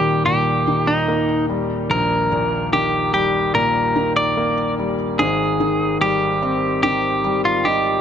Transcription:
0, 0, Header, 1, 3, 480
1, 0, Start_track
1, 0, Key_signature, -3, "major"
1, 0, Tempo, 821918
1, 1110, Time_signature, 4, 2, 24, 8
1, 4676, End_track
2, 0, Start_track
2, 0, Title_t, "Clean electric guitar"
2, 0, Program_c, 0, 27
2, 0, Note_on_c, 0, 67, 92
2, 130, Note_off_c, 0, 67, 0
2, 150, Note_on_c, 0, 67, 91
2, 510, Note_on_c, 0, 63, 72
2, 521, Note_off_c, 0, 67, 0
2, 847, Note_off_c, 0, 63, 0
2, 1115, Note_on_c, 0, 70, 91
2, 1569, Note_off_c, 0, 70, 0
2, 1595, Note_on_c, 0, 67, 81
2, 1826, Note_off_c, 0, 67, 0
2, 1833, Note_on_c, 0, 67, 86
2, 2069, Note_off_c, 0, 67, 0
2, 2072, Note_on_c, 0, 70, 97
2, 2407, Note_off_c, 0, 70, 0
2, 2432, Note_on_c, 0, 74, 95
2, 2768, Note_off_c, 0, 74, 0
2, 3032, Note_on_c, 0, 68, 96
2, 3488, Note_off_c, 0, 68, 0
2, 3513, Note_on_c, 0, 67, 87
2, 3982, Note_off_c, 0, 67, 0
2, 3989, Note_on_c, 0, 67, 95
2, 4326, Note_off_c, 0, 67, 0
2, 4352, Note_on_c, 0, 65, 84
2, 4467, Note_on_c, 0, 67, 96
2, 4474, Note_off_c, 0, 65, 0
2, 4676, Note_off_c, 0, 67, 0
2, 4676, End_track
3, 0, Start_track
3, 0, Title_t, "Grand piano"
3, 0, Program_c, 1, 0
3, 0, Control_c, 1, 64, 127
3, 0, Note_on_c, 1, 27, 61
3, 0, Note_on_c, 1, 39, 67
3, 0, Note_on_c, 1, 46, 57
3, 0, Note_on_c, 1, 51, 55
3, 0, Note_on_c, 1, 55, 53
3, 148, Note_off_c, 1, 46, 0
3, 157, Note_on_c, 1, 46, 54
3, 388, Note_off_c, 1, 51, 0
3, 396, Note_on_c, 1, 51, 56
3, 633, Note_on_c, 1, 58, 62
3, 848, Note_off_c, 1, 55, 0
3, 873, Note_on_c, 1, 55, 60
3, 1087, Note_off_c, 1, 27, 0
3, 1088, Note_off_c, 1, 39, 0
3, 1090, Note_off_c, 1, 46, 0
3, 1109, Note_on_c, 1, 34, 68
3, 1330, Note_off_c, 1, 51, 0
3, 1354, Note_on_c, 1, 46, 60
3, 1568, Note_off_c, 1, 58, 0
3, 1594, Note_on_c, 1, 51, 60
3, 1808, Note_off_c, 1, 55, 0
3, 1837, Note_on_c, 1, 55, 59
3, 2064, Note_off_c, 1, 46, 0
3, 2073, Note_on_c, 1, 46, 61
3, 2304, Note_off_c, 1, 51, 0
3, 2313, Note_on_c, 1, 51, 57
3, 2554, Note_on_c, 1, 58, 65
3, 2770, Note_off_c, 1, 55, 0
3, 2798, Note_on_c, 1, 55, 59
3, 3006, Note_off_c, 1, 34, 0
3, 3008, Note_off_c, 1, 46, 0
3, 3010, Note_off_c, 1, 51, 0
3, 3018, Note_off_c, 1, 58, 0
3, 3027, Note_off_c, 1, 55, 0
3, 3032, Note_on_c, 1, 32, 64
3, 3033, Note_on_c, 1, 44, 70
3, 3037, Control_c, 1, 64, 0
3, 3148, Control_c, 1, 64, 127
3, 3272, Note_on_c, 1, 51, 60
3, 3511, Note_on_c, 1, 55, 61
3, 3752, Note_on_c, 1, 60, 62
3, 3984, Note_off_c, 1, 51, 0
3, 3993, Note_on_c, 1, 51, 57
3, 4222, Note_off_c, 1, 55, 0
3, 4231, Note_on_c, 1, 55, 61
3, 4470, Note_on_c, 1, 63, 64
3, 4676, Note_off_c, 1, 32, 0
3, 4676, Note_off_c, 1, 44, 0
3, 4676, Note_off_c, 1, 51, 0
3, 4676, Note_off_c, 1, 55, 0
3, 4676, Note_off_c, 1, 60, 0
3, 4676, Note_off_c, 1, 63, 0
3, 4676, End_track
0, 0, End_of_file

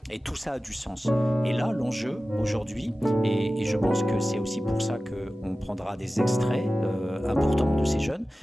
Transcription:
0, 0, Header, 1, 3, 480
1, 0, Start_track
1, 0, Key_signature, 2, "minor"
1, 0, Tempo, 789474
1, 639, Time_signature, 4, 2, 24, 8
1, 4931, End_track
2, 0, Start_track
2, 0, Title_t, "Reed electric piano"
2, 0, Program_c, 0, 4
2, 637, Note_on_c, 0, 47, 64
2, 643, Note_on_c, 0, 57, 58
2, 650, Note_on_c, 0, 62, 54
2, 657, Note_on_c, 0, 73, 70
2, 737, Control_c, 0, 64, 127
2, 1461, Note_off_c, 0, 47, 0
2, 1464, Note_off_c, 0, 57, 0
2, 1468, Note_off_c, 0, 62, 0
2, 1471, Note_off_c, 0, 73, 0
2, 1834, Note_on_c, 0, 47, 60
2, 1841, Note_on_c, 0, 57, 55
2, 1847, Note_on_c, 0, 62, 54
2, 1856, Note_on_c, 0, 69, 71
2, 2317, Note_off_c, 0, 47, 0
2, 2320, Note_off_c, 0, 57, 0
2, 2320, Note_on_c, 0, 45, 73
2, 2323, Note_off_c, 0, 62, 0
2, 2323, Note_on_c, 0, 55, 68
2, 2327, Control_c, 0, 64, 0
2, 2328, Note_off_c, 0, 69, 0
2, 2328, Note_on_c, 0, 61, 68
2, 2333, Note_on_c, 0, 66, 66
2, 2338, Note_on_c, 0, 70, 65
2, 2374, Note_off_c, 0, 70, 0
2, 2377, Note_on_c, 0, 71, 83
2, 2432, Control_c, 0, 64, 127
2, 3143, Note_off_c, 0, 45, 0
2, 3144, Note_off_c, 0, 55, 0
2, 3147, Note_off_c, 0, 61, 0
2, 3149, Note_off_c, 0, 66, 0
2, 3171, Note_off_c, 0, 71, 0
2, 3751, Note_on_c, 0, 45, 68
2, 3758, Note_on_c, 0, 55, 59
2, 3762, Note_on_c, 0, 61, 58
2, 3765, Note_on_c, 0, 66, 65
2, 3773, Note_on_c, 0, 71, 70
2, 4380, Note_off_c, 0, 45, 0
2, 4383, Note_off_c, 0, 55, 0
2, 4385, Note_off_c, 0, 61, 0
2, 4386, Note_off_c, 0, 66, 0
2, 4391, Note_off_c, 0, 71, 0
2, 4475, Note_on_c, 0, 50, 65
2, 4476, Note_on_c, 0, 61, 66
2, 4481, Note_on_c, 0, 64, 62
2, 4486, Control_c, 0, 64, 0
2, 4487, Note_on_c, 0, 66, 58
2, 4492, Note_on_c, 0, 68, 69
2, 4611, Control_c, 0, 64, 127
2, 4931, Note_off_c, 0, 50, 0
2, 4931, Note_off_c, 0, 61, 0
2, 4931, Note_off_c, 0, 64, 0
2, 4931, Note_off_c, 0, 66, 0
2, 4931, Note_off_c, 0, 68, 0
2, 4931, End_track
3, 0, Start_track
3, 0, Title_t, "Bass clarinet"
3, 0, Program_c, 1, 71
3, 645, Note_on_c, 1, 47, 83
3, 1066, Note_off_c, 1, 47, 0
3, 1358, Note_on_c, 1, 44, 71
3, 1570, Note_off_c, 1, 44, 0
3, 1740, Note_on_c, 1, 45, 39
3, 1780, Note_off_c, 1, 45, 0
3, 1841, Note_on_c, 1, 45, 62
3, 2052, Note_off_c, 1, 45, 0
3, 2080, Note_on_c, 1, 44, 34
3, 2135, Note_off_c, 1, 44, 0
3, 2212, Note_on_c, 1, 44, 70
3, 2304, Note_off_c, 1, 44, 0
3, 2319, Note_on_c, 1, 45, 76
3, 2743, Note_off_c, 1, 45, 0
3, 2797, Note_on_c, 1, 45, 79
3, 3010, Note_off_c, 1, 45, 0
3, 3657, Note_on_c, 1, 47, 36
3, 3698, Note_off_c, 1, 47, 0
3, 3761, Note_on_c, 1, 47, 67
3, 3972, Note_off_c, 1, 47, 0
3, 4004, Note_on_c, 1, 45, 77
3, 4214, Note_off_c, 1, 45, 0
3, 4382, Note_on_c, 1, 37, 64
3, 4470, Note_off_c, 1, 37, 0
3, 4480, Note_on_c, 1, 38, 84
3, 4903, Note_off_c, 1, 38, 0
3, 4931, End_track
0, 0, End_of_file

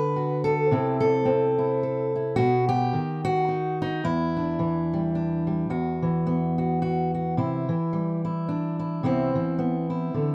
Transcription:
0, 0, Header, 1, 2, 480
1, 0, Start_track
1, 0, Key_signature, 1, "minor"
1, 0, Tempo, 554017
1, 624, Time_signature, 3, 2, 24, 8
1, 8959, End_track
2, 0, Start_track
2, 0, Title_t, "Steel-string acoustic guitar"
2, 0, Program_c, 0, 25
2, 0, Note_on_c, 0, 50, 60
2, 0, Note_on_c, 0, 71, 100
2, 140, Note_on_c, 0, 66, 50
2, 379, Note_off_c, 0, 71, 0
2, 382, Note_on_c, 0, 69, 100
2, 597, Note_off_c, 0, 66, 0
2, 617, Note_on_c, 0, 48, 72
2, 623, Note_off_c, 0, 50, 0
2, 625, Note_on_c, 0, 60, 48
2, 632, Note_on_c, 0, 64, 44
2, 859, Note_off_c, 0, 69, 0
2, 870, Note_on_c, 0, 69, 90
2, 1075, Note_off_c, 0, 60, 0
2, 1086, Note_on_c, 0, 60, 58
2, 1362, Note_off_c, 0, 64, 0
2, 1373, Note_on_c, 0, 64, 49
2, 1565, Note_off_c, 0, 69, 0
2, 1587, Note_on_c, 0, 69, 50
2, 1855, Note_off_c, 0, 64, 0
2, 1867, Note_on_c, 0, 64, 44
2, 2027, Note_off_c, 0, 60, 0
2, 2032, Note_off_c, 0, 48, 0
2, 2039, Note_off_c, 0, 69, 0
2, 2040, Note_off_c, 0, 64, 0
2, 2045, Note_on_c, 0, 66, 102
2, 2065, Note_on_c, 0, 47, 77
2, 2324, Note_off_c, 0, 66, 0
2, 2327, Note_on_c, 0, 67, 108
2, 2540, Note_on_c, 0, 51, 59
2, 2541, Note_off_c, 0, 47, 0
2, 2809, Note_off_c, 0, 67, 0
2, 2812, Note_on_c, 0, 66, 97
2, 3019, Note_on_c, 0, 63, 49
2, 3297, Note_off_c, 0, 63, 0
2, 3307, Note_on_c, 0, 63, 88
2, 3474, Note_off_c, 0, 51, 0
2, 3495, Note_off_c, 0, 66, 0
2, 3498, Note_on_c, 0, 40, 67
2, 3503, Note_off_c, 0, 63, 0
2, 3505, Note_on_c, 0, 64, 90
2, 3782, Note_on_c, 0, 62, 46
2, 3978, Note_on_c, 0, 52, 59
2, 4276, Note_on_c, 0, 55, 49
2, 4453, Note_off_c, 0, 62, 0
2, 4463, Note_on_c, 0, 62, 47
2, 4729, Note_off_c, 0, 55, 0
2, 4739, Note_on_c, 0, 55, 39
2, 4913, Note_off_c, 0, 52, 0
2, 4916, Note_off_c, 0, 62, 0
2, 4927, Note_off_c, 0, 40, 0
2, 4936, Note_on_c, 0, 40, 56
2, 4937, Note_off_c, 0, 64, 0
2, 4939, Note_off_c, 0, 55, 0
2, 4941, Note_on_c, 0, 66, 56
2, 5220, Note_on_c, 0, 52, 54
2, 5428, Note_on_c, 0, 59, 51
2, 5692, Note_off_c, 0, 66, 0
2, 5702, Note_on_c, 0, 66, 48
2, 5898, Note_off_c, 0, 66, 0
2, 5908, Note_on_c, 0, 66, 58
2, 6179, Note_off_c, 0, 66, 0
2, 6189, Note_on_c, 0, 66, 45
2, 6360, Note_off_c, 0, 59, 0
2, 6361, Note_off_c, 0, 66, 0
2, 6379, Note_off_c, 0, 40, 0
2, 6388, Note_on_c, 0, 48, 61
2, 6395, Note_on_c, 0, 64, 61
2, 6657, Note_off_c, 0, 52, 0
2, 6660, Note_on_c, 0, 52, 56
2, 6663, Note_off_c, 0, 48, 0
2, 6869, Note_on_c, 0, 55, 46
2, 7142, Note_off_c, 0, 64, 0
2, 7145, Note_on_c, 0, 64, 53
2, 7352, Note_on_c, 0, 62, 52
2, 7609, Note_off_c, 0, 64, 0
2, 7619, Note_on_c, 0, 64, 50
2, 7800, Note_off_c, 0, 52, 0
2, 7804, Note_off_c, 0, 62, 0
2, 7822, Note_off_c, 0, 64, 0
2, 7825, Note_on_c, 0, 48, 63
2, 7828, Note_off_c, 0, 55, 0
2, 7832, Note_on_c, 0, 52, 50
2, 7838, Note_on_c, 0, 59, 52
2, 7844, Note_on_c, 0, 60, 52
2, 7850, Note_on_c, 0, 64, 61
2, 8094, Note_off_c, 0, 52, 0
2, 8104, Note_off_c, 0, 48, 0
2, 8104, Note_on_c, 0, 52, 53
2, 8301, Note_off_c, 0, 59, 0
2, 8305, Note_on_c, 0, 59, 52
2, 8566, Note_off_c, 0, 64, 0
2, 8576, Note_on_c, 0, 64, 53
2, 8785, Note_off_c, 0, 52, 0
2, 8788, Note_on_c, 0, 50, 53
2, 8959, Note_off_c, 0, 50, 0
2, 8959, Note_off_c, 0, 59, 0
2, 8959, Note_off_c, 0, 60, 0
2, 8959, Note_off_c, 0, 64, 0
2, 8959, End_track
0, 0, End_of_file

